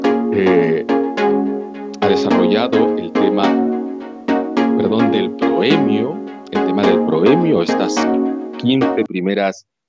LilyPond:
\new Staff \with { instrumentName = "Synth pluck" } { \time 4/4 \key bes \minor \tempo 4 = 106 <bes des' f' aes'>8. <bes des' f' aes'>16 r8 <bes des' f' aes'>16 r16 <aes des' ges' aes'>4. <aes des' ges' aes'>8 | <bes c' ees' aes'>8. <bes c' ees' aes'>16 r8 <bes c' ees' aes'>16 r16 <bes des' ees' ges'>4. <bes des' ees' ges'>16 r16 | <bes des' f' aes'>8. <bes des' f' aes'>16 r8 <bes des' f' aes'>16 r16 <aes des' ges' aes'>4. <aes des' ges' aes'>16 r16 | <bes c' ees' aes'>8. <bes c' ees' aes'>16 r8 <bes c' ees' aes'>16 r16 <bes des' ees' ges'>4. <bes des' ees' ges'>16 r16 | }